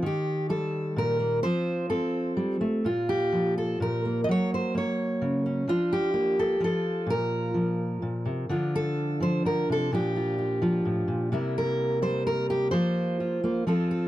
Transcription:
0.02 1.40 D#3 medium
0.02 0.50 G4 medium
0.49 1.40 G3 medium
0.49 0.97 A4 medium
0.96 1.41 A#2 medium
0.96 1.43 A#4 medium
1.20 1.43 A#3 soft
1.43 2.36 F3 medium
1.43 1.89 C4 soft
1.43 2.83 F4 soft
1.43 1.89 C5 loud
1.90 2.82 C4 medium
1.90 2.85 A4 medium
2.37 2.60 G3 medium
2.61 2.85 A3 medium
2.85 3.79 A#2 medium
2.85 3.57 F4 medium
3.09 3.57 G4 medium
3.32 4.27 F3 medium
3.58 3.81 A4 medium
3.80 4.25 A#2 medium
3.80 4.24 A#4 medium
4.05 4.73 A#3 soft
4.24 4.29 D#5 medium
4.29 5.66 F#3 medium
4.29 4.53 C#5 loud
4.54 4.76 C5 medium
4.75 5.65 A#3 medium
4.75 5.70 C#5 medium
5.21 5.65 C#3 medium
5.46 5.66 C#4 soft
5.68 6.60 F3 medium
5.68 6.38 D4 soft
5.68 6.13 F4 medium
5.93 6.62 G4 medium
6.14 6.60 A#3 medium
6.39 6.62 A4 medium
6.60 7.53 F3 medium
6.60 8.50 F4 soft
6.64 7.09 A4 loud
7.06 8.01 A#2 medium
7.06 8.51 A#4 loud
7.54 8.49 F3 medium
8.02 8.26 A#2 medium
8.25 8.49 C3 medium
8.49 9.44 D3 medium
8.49 9.20 F3 soft
8.49 9.89 D4 soft
8.49 9.90 F4 soft
8.76 9.22 A4 medium
9.20 9.91 F3 medium
9.20 9.45 C5 medium
9.45 9.69 D3 medium
9.45 9.69 A#4 medium
9.70 9.92 C3 medium
9.70 9.94 A4 medium
9.92 10.85 A#2 medium
9.92 10.60 F3 soft
9.92 11.31 D4 soft
9.92 10.15 F4 soft
9.92 11.34 G4 medium
10.16 10.37 F4 soft
10.38 10.61 F4 soft
10.62 11.32 F3 medium
10.62 11.30 F4 soft
10.85 11.07 A2 medium
11.08 11.32 A#2 medium
11.32 12.73 C3 medium
11.32 12.01 G3 soft
11.32 12.71 A#3 soft
11.32 12.71 E4 medium
11.32 11.57 A#4 soft
11.58 12.02 A#4 medium
12.02 12.70 G3 medium
12.02 12.26 C5 medium
12.27 12.50 A#4 loud
12.50 12.71 G4 medium
12.71 13.66 F3 medium
12.71 13.42 A#3 soft
12.71 13.20 F4 soft
12.71 13.66 C5 loud
13.20 13.44 F4 soft
13.44 13.67 A#3 medium
13.44 13.68 F4 soft
13.67 14.07 F3 medium
13.67 14.07 C4 medium
13.67 14.07 F4 medium
13.67 13.90 A4 medium
13.91 14.07 A4 medium

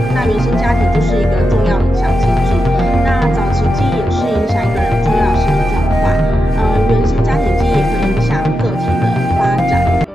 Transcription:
0.00 4.18 F1 medium
0.00 4.19 C3 medium
0.00 4.21 F3 medium
0.00 10.04 A#3 medium
0.00 4.20 D#4 medium
0.00 4.20 G#4 medium
0.00 0.49 G5 medium
0.10 0.20 C3 medium
0.24 0.30 F2 medium
0.38 0.52 C3 medium
0.52 0.59 F3 medium
0.52 1.11 F5 medium
0.66 0.80 F2 medium
0.80 0.91 F2 loud
0.95 1.08 D#3 loud
1.09 1.37 D5 medium
1.23 1.37 F2 medium
1.37 1.43 F2 medium
1.37 1.77 C5 medium
1.51 1.62 G#2 medium
1.66 1.72 F3 medium
1.80 1.93 F2 medium
1.94 2.81 G5 loud
2.08 2.14 F2 medium
2.23 2.33 A#2 medium
2.37 2.47 C3 medium
2.51 2.57 F2 medium
2.65 2.78 C3 medium
2.79 2.85 F3 medium
2.79 3.37 F5 loud
2.93 3.07 F2 medium
3.07 3.17 F2 loud
3.22 3.35 D#3 loud
3.36 3.63 G5 medium
3.50 3.63 F2 medium
3.64 3.70 F2 medium
3.64 4.03 G5 loud
3.78 3.88 G#2 medium
3.92 3.98 F3 medium
4.06 4.20 F2 medium
4.20 8.70 D#1 medium
4.20 10.04 C3 medium
4.20 4.50 D#5 loud
4.35 4.41 D#2 medium
4.49 4.59 G2 medium
4.49 4.79 F5 loud
4.63 4.73 A#2 medium
4.69 10.04 F3 medium
4.77 4.83 D#2 medium
4.77 5.05 G5 loud
4.84 10.04 D#4 medium
4.91 5.05 A#2 medium
5.05 5.12 D#3 medium
5.05 5.35 G#5 loud
5.20 5.33 D#2 medium
5.34 5.44 D#2 loud
5.34 5.89 G5 loud
5.48 5.61 D3 loud
5.55 8.73 G4 medium
5.76 5.90 D#2 medium
5.90 5.96 D#2 medium
5.90 6.30 D#5 loud
6.05 6.15 G2 medium
6.19 6.25 D#3 medium
6.33 6.46 D#2 medium
6.47 7.01 G5 medium
6.61 6.67 D#2 medium
6.75 6.85 G2 medium
6.89 6.99 A#2 medium
7.03 7.10 D#2 medium
7.18 7.31 A#2 medium
7.32 7.38 D#3 medium
7.32 7.62 F5 loud
7.46 7.59 D#2 medium
7.60 7.70 D#2 loud
7.60 8.45 G5 loud
7.74 7.88 D3 medium
8.02 8.13 G3 loud
8.16 8.30 A#2 medium
8.30 8.37 D3 medium
8.45 8.51 D#3 loud
8.59 8.69 A#2 medium
8.73 10.04 F1 medium
8.73 9.54 G5 loud
8.87 8.94 F2 medium
9.01 9.12 A#2 medium
9.16 9.26 C3 medium
9.30 9.36 F2 medium
9.44 9.57 C3 medium
9.58 9.64 F3 medium
9.58 10.04 F5 loud
9.72 9.86 F2 medium
9.87 9.97 F2 loud
10.01 10.04 D#3 loud

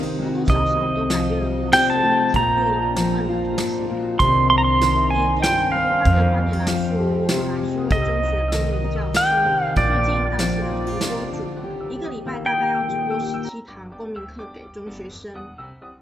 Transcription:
0.00 0.45 C3 medium
0.00 1.10 D#3 medium
0.00 0.49 C4 soft
0.00 1.41 D#4 medium
0.18 0.49 G#3 medium
0.48 1.68 C2 medium
0.48 1.11 C3 medium
0.48 1.69 D#5 medium
0.48 kick loud
0.48 closed hi-hat medium
0.80 1.72 C4 medium
1.10 2.31 F3 medium
1.10 snare medium
1.10 closed hi-hat soft
1.43 2.35 D#4 medium
1.72 2.31 C3 medium
1.72 2.31 C4 medium
1.72 1.89 G5 medium
1.72 snare medium
1.72 closed hi-hat medium
1.90 2.36 A5 medium
2.03 2.31 A3 medium
2.34 3.54 A#1 medium
2.34 3.88 A#2 medium
2.34 3.55 A#5 loud
2.34 kick medium
2.34 closed hi-hat medium
2.67 4.17 D4 medium
2.96 4.17 F3 medium
2.96 snare medium
2.96 closed hi-hat soft
3.29 4.17 F4 medium
3.58 3.90 G#2 medium
3.58 snare medium
3.58 closed hi-hat medium
3.90 4.20 A#2 medium
4.19 5.40 C2 medium
4.19 4.82 C3 medium
4.19 4.81 D#3 medium
4.19 5.75 C4 medium
4.19 4.51 D4 medium
4.19 5.12 D#4 medium
4.19 4.48 C6 loud
4.19 kick loud
4.19 closed hi-hat medium
4.50 5.42 D4 medium
4.50 4.57 C6 medium
4.58 4.64 A#5 medium
4.64 5.14 C6 loud
4.81 6.06 D#3 medium
4.81 snare medium
4.81 closed hi-hat soft
5.10 6.06 D#4 medium
5.10 5.42 G#5 medium
5.42 6.02 G2 medium
5.42 6.02 D4 medium
5.42 5.75 G5 medium
5.42 snare medium
5.42 closed hi-hat medium
5.72 6.41 C4 medium
5.72 6.93 F5 medium
6.05 7.26 F2 loud
6.05 7.88 F2 medium
6.05 kick loud
6.05 closed hi-hat medium
6.38 6.53 A#3 medium
6.53 7.29 C4 medium
6.67 7.88 F3 medium
6.67 snare medium
6.67 closed hi-hat soft
6.99 7.88 G4 medium
7.29 7.88 C3 medium
7.29 7.88 C4 medium
7.29 snare medium
7.29 closed hi-hat medium
7.61 7.92 G#3 medium
7.90 9.11 C2 medium
7.90 8.53 C3 medium
7.90 9.19 D#5 medium
7.90 kick loud
7.90 closed hi-hat medium
8.23 8.83 D#4 medium
8.52 9.77 D#3 medium
8.52 snare medium
8.52 closed hi-hat medium
8.84 9.77 D#4 medium
9.14 9.65 G5 loud
9.14 snare medium
9.14 closed hi-hat medium
9.45 9.77 C3 medium
9.65 9.80 F5 loud
9.76 10.97 A#1 loud
9.76 11.01 A#2 medium
9.76 11.28 D5 medium
9.76 kick loud
9.76 closed hi-hat medium
10.08 11.59 D4 medium
10.39 11.59 F3 medium
10.39 snare medium
10.39 closed hi-hat soft
10.71 10.87 D#4 medium
10.87 11.63 F4 medium
11.01 11.31 C3 medium
11.01 snare medium
11.01 closed hi-hat medium
11.32 11.63 D3 medium
11.63 13.49 D#2 medium
11.63 11.95 G4 medium
11.95 12.57 G4 soft
12.25 13.49 D#3 soft
12.25 13.46 A#3 soft
12.46 13.49 G5 medium
12.57 12.88 G4 soft
12.88 13.49 A#2 soft
12.88 13.19 G4 soft
13.20 13.46 G4 medium

